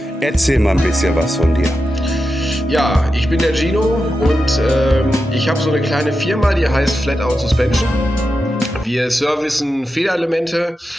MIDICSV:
0, 0, Header, 1, 6, 480
1, 0, Start_track
1, 0, Tempo, 869565
1, 430, Time_signature, 4, 2, 24, 8
1, 4877, End_track
2, 0, Start_track
2, 0, Title_t, "Nylon-string guitar"
2, 0, Program_c, 0, 24
2, 0, Note_on_c, 0, 61, 87
2, 0, Note_on_c, 0, 64, 59
2, 0, Note_on_c, 0, 71, 65
2, 0, Note_on_c, 0, 75, 69
2, 428, Note_off_c, 0, 61, 0
2, 431, Note_on_c, 0, 61, 82
2, 447, Note_off_c, 0, 75, 0
2, 667, Note_off_c, 0, 71, 0
2, 670, Note_on_c, 0, 71, 65
2, 906, Note_off_c, 0, 71, 0
2, 907, Note_off_c, 0, 64, 0
2, 910, Note_on_c, 0, 64, 63
2, 913, Note_on_c, 0, 71, 63
2, 916, Note_on_c, 0, 75, 72
2, 1143, Note_off_c, 0, 64, 0
2, 1150, Note_on_c, 0, 64, 58
2, 1864, Note_off_c, 0, 64, 0
2, 1867, Note_off_c, 0, 71, 0
2, 1871, Note_off_c, 0, 75, 0
2, 1871, Note_on_c, 0, 64, 61
2, 1874, Note_on_c, 0, 71, 61
2, 1877, Note_on_c, 0, 75, 67
2, 2105, Note_off_c, 0, 75, 0
2, 2111, Note_on_c, 0, 75, 70
2, 2348, Note_off_c, 0, 61, 0
2, 2351, Note_on_c, 0, 61, 82
2, 2583, Note_off_c, 0, 71, 0
2, 2590, Note_on_c, 0, 71, 63
2, 2823, Note_off_c, 0, 64, 0
2, 2827, Note_off_c, 0, 71, 0
2, 2829, Note_on_c, 0, 64, 68
2, 2831, Note_off_c, 0, 75, 0
2, 2833, Note_on_c, 0, 71, 65
2, 2836, Note_on_c, 0, 75, 70
2, 3065, Note_off_c, 0, 64, 0
2, 3071, Note_on_c, 0, 64, 63
2, 3784, Note_off_c, 0, 64, 0
2, 3787, Note_off_c, 0, 71, 0
2, 3790, Note_off_c, 0, 75, 0
2, 3790, Note_on_c, 0, 64, 60
2, 3794, Note_on_c, 0, 71, 62
2, 3796, Note_on_c, 0, 75, 69
2, 4029, Note_off_c, 0, 75, 0
2, 4031, Note_on_c, 0, 73, 67
2, 4152, Note_off_c, 0, 73, 0
2, 4152, Note_on_c, 0, 75, 54
2, 4272, Note_on_c, 0, 58, 90
2, 4273, Note_off_c, 0, 71, 0
2, 4275, Note_on_c, 0, 72, 76
2, 4292, Note_off_c, 0, 61, 0
2, 4318, Note_off_c, 0, 64, 0
2, 4319, Note_off_c, 0, 75, 0
2, 4511, Note_off_c, 0, 72, 0
2, 4511, Note_on_c, 0, 61, 63
2, 4514, Note_on_c, 0, 68, 66
2, 4517, Note_on_c, 0, 72, 75
2, 4750, Note_off_c, 0, 61, 0
2, 4752, Note_on_c, 0, 61, 64
2, 4877, Note_off_c, 0, 58, 0
2, 4877, Note_off_c, 0, 61, 0
2, 4877, Note_off_c, 0, 68, 0
2, 4877, Note_off_c, 0, 72, 0
2, 4877, End_track
3, 0, Start_track
3, 0, Title_t, "Synth keys"
3, 0, Program_c, 1, 88
3, 0, Control_c, 1, 64, 127
3, 0, Note_on_c, 1, 49, 78
3, 0, Note_on_c, 1, 59, 71
3, 0, Note_on_c, 1, 64, 65
3, 0, Note_on_c, 1, 75, 80
3, 399, Note_off_c, 1, 49, 0
3, 405, Note_off_c, 1, 59, 0
3, 411, Note_on_c, 1, 49, 73
3, 412, Note_off_c, 1, 64, 0
3, 419, Note_off_c, 1, 75, 0
3, 424, Note_on_c, 1, 59, 66
3, 437, Control_c, 1, 64, 0
3, 438, Note_on_c, 1, 64, 70
3, 451, Note_on_c, 1, 75, 83
3, 545, Control_c, 1, 64, 127
3, 2319, Note_off_c, 1, 49, 0
3, 2325, Note_off_c, 1, 59, 0
3, 2330, Note_on_c, 1, 49, 81
3, 2332, Note_off_c, 1, 64, 0
3, 2338, Note_off_c, 1, 75, 0
3, 2343, Note_on_c, 1, 59, 74
3, 2357, Note_on_c, 1, 64, 66
3, 2370, Note_on_c, 1, 75, 86
3, 4238, Note_off_c, 1, 49, 0
3, 4244, Note_off_c, 1, 59, 0
3, 4251, Note_off_c, 1, 64, 0
3, 4251, Note_on_c, 1, 46, 74
3, 4258, Note_off_c, 1, 75, 0
3, 4265, Note_on_c, 1, 56, 71
3, 4277, Control_c, 1, 64, 0
3, 4278, Note_on_c, 1, 60, 59
3, 4291, Note_on_c, 1, 72, 91
3, 4310, Note_off_c, 1, 60, 0
3, 4314, Note_on_c, 1, 61, 68
3, 4369, Control_c, 1, 64, 127
3, 4877, Note_off_c, 1, 46, 0
3, 4877, Note_off_c, 1, 56, 0
3, 4877, Note_off_c, 1, 61, 0
3, 4877, Note_off_c, 1, 72, 0
3, 4877, End_track
4, 0, Start_track
4, 0, Title_t, "Ambient pad"
4, 0, Program_c, 2, 92
4, 0, Note_on_c, 2, 49, 78
4, 0, Note_on_c, 2, 56, 76
4, 0, Note_on_c, 2, 59, 74
4, 0, Note_on_c, 2, 64, 93
4, 0, Note_on_c, 2, 75, 74
4, 408, Note_off_c, 2, 56, 0
4, 408, Note_off_c, 2, 59, 0
4, 408, Note_off_c, 2, 64, 0
4, 408, Note_off_c, 2, 75, 0
4, 409, Note_off_c, 2, 49, 0
4, 429, Note_on_c, 2, 56, 76
4, 430, Note_on_c, 2, 49, 85
4, 430, Note_on_c, 2, 59, 79
4, 430, Note_on_c, 2, 75, 75
4, 431, Note_on_c, 2, 64, 93
4, 4248, Note_off_c, 2, 49, 0
4, 4248, Note_off_c, 2, 56, 0
4, 4248, Note_off_c, 2, 59, 0
4, 4248, Note_off_c, 2, 64, 0
4, 4248, Note_off_c, 2, 75, 0
4, 4877, End_track
5, 0, Start_track
5, 0, Title_t, "808-style bass"
5, 0, Program_c, 3, 38
5, 190, Note_on_c, 3, 35, 96
5, 305, Note_off_c, 3, 35, 0
5, 310, Note_on_c, 3, 37, 96
5, 425, Note_off_c, 3, 37, 0
5, 431, Note_on_c, 3, 37, 99
5, 673, Note_on_c, 3, 49, 98
5, 681, Note_off_c, 3, 37, 0
5, 785, Note_off_c, 3, 49, 0
5, 790, Note_on_c, 3, 37, 98
5, 1608, Note_off_c, 3, 37, 0
5, 1630, Note_on_c, 3, 37, 100
5, 2112, Note_on_c, 3, 35, 92
5, 2121, Note_off_c, 3, 37, 0
5, 2232, Note_on_c, 3, 37, 91
5, 2240, Note_off_c, 3, 35, 0
5, 2345, Note_off_c, 3, 37, 0
5, 2351, Note_on_c, 3, 37, 103
5, 2696, Note_off_c, 3, 37, 0
5, 2710, Note_on_c, 3, 44, 102
5, 3528, Note_off_c, 3, 44, 0
5, 3550, Note_on_c, 3, 37, 99
5, 4128, Note_off_c, 3, 37, 0
5, 4150, Note_on_c, 3, 44, 100
5, 4265, Note_off_c, 3, 44, 0
5, 4272, Note_on_c, 3, 34, 100
5, 4633, Note_on_c, 3, 46, 101
5, 4641, Note_off_c, 3, 34, 0
5, 4813, Note_on_c, 3, 34, 98
5, 4822, Note_off_c, 3, 46, 0
5, 4877, Note_off_c, 3, 34, 0
5, 4877, End_track
6, 0, Start_track
6, 0, Title_t, "Drums"
6, 186, Note_on_c, 9, 42, 60
6, 189, Note_on_c, 9, 36, 92
6, 242, Note_off_c, 9, 42, 0
6, 245, Note_off_c, 9, 36, 0
6, 308, Note_on_c, 9, 36, 84
6, 363, Note_off_c, 9, 36, 0
6, 429, Note_on_c, 9, 49, 93
6, 430, Note_on_c, 9, 36, 112
6, 484, Note_off_c, 9, 49, 0
6, 485, Note_off_c, 9, 36, 0
6, 667, Note_on_c, 9, 42, 68
6, 722, Note_off_c, 9, 42, 0
6, 789, Note_on_c, 9, 36, 93
6, 844, Note_off_c, 9, 36, 0
6, 903, Note_on_c, 9, 42, 70
6, 913, Note_on_c, 9, 38, 107
6, 958, Note_off_c, 9, 42, 0
6, 969, Note_off_c, 9, 38, 0
6, 1144, Note_on_c, 9, 42, 72
6, 1199, Note_off_c, 9, 42, 0
6, 1390, Note_on_c, 9, 42, 72
6, 1445, Note_off_c, 9, 42, 0
6, 1628, Note_on_c, 9, 36, 98
6, 1632, Note_on_c, 9, 42, 65
6, 1684, Note_off_c, 9, 36, 0
6, 1687, Note_off_c, 9, 42, 0
6, 1870, Note_on_c, 9, 42, 71
6, 1875, Note_on_c, 9, 38, 123
6, 1925, Note_off_c, 9, 42, 0
6, 1930, Note_off_c, 9, 38, 0
6, 2105, Note_on_c, 9, 42, 62
6, 2160, Note_off_c, 9, 42, 0
6, 2349, Note_on_c, 9, 42, 63
6, 2350, Note_on_c, 9, 36, 106
6, 2405, Note_off_c, 9, 36, 0
6, 2405, Note_off_c, 9, 42, 0
6, 2588, Note_on_c, 9, 42, 71
6, 2643, Note_off_c, 9, 42, 0
6, 2709, Note_on_c, 9, 36, 87
6, 2764, Note_off_c, 9, 36, 0
6, 2825, Note_on_c, 9, 42, 66
6, 2835, Note_on_c, 9, 38, 112
6, 2880, Note_off_c, 9, 42, 0
6, 2890, Note_off_c, 9, 38, 0
6, 3064, Note_on_c, 9, 42, 73
6, 3119, Note_off_c, 9, 42, 0
6, 3311, Note_on_c, 9, 42, 73
6, 3366, Note_off_c, 9, 42, 0
6, 3549, Note_on_c, 9, 36, 99
6, 3551, Note_on_c, 9, 42, 65
6, 3604, Note_off_c, 9, 36, 0
6, 3606, Note_off_c, 9, 42, 0
6, 3790, Note_on_c, 9, 42, 69
6, 3794, Note_on_c, 9, 38, 127
6, 3845, Note_off_c, 9, 42, 0
6, 3850, Note_off_c, 9, 38, 0
6, 4026, Note_on_c, 9, 42, 63
6, 4081, Note_off_c, 9, 42, 0
6, 4149, Note_on_c, 9, 36, 89
6, 4204, Note_off_c, 9, 36, 0
6, 4270, Note_on_c, 9, 36, 115
6, 4270, Note_on_c, 9, 49, 99
6, 4326, Note_off_c, 9, 36, 0
6, 4326, Note_off_c, 9, 49, 0
6, 4509, Note_on_c, 9, 42, 78
6, 4564, Note_off_c, 9, 42, 0
6, 4746, Note_on_c, 9, 42, 73
6, 4756, Note_on_c, 9, 38, 119
6, 4801, Note_off_c, 9, 42, 0
6, 4811, Note_off_c, 9, 38, 0
6, 4877, End_track
0, 0, End_of_file